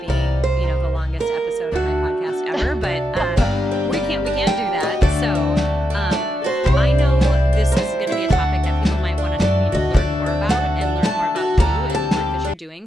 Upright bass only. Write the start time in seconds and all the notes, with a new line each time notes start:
0.08 C2
1.72 D2
2.61 D2
2.82 C2
3.15 A1
3.38 G1
5.02 D2
6.66 C2
8.30 D2
9.40 F#2
9.73 D2
9.94 D2
11.57 D2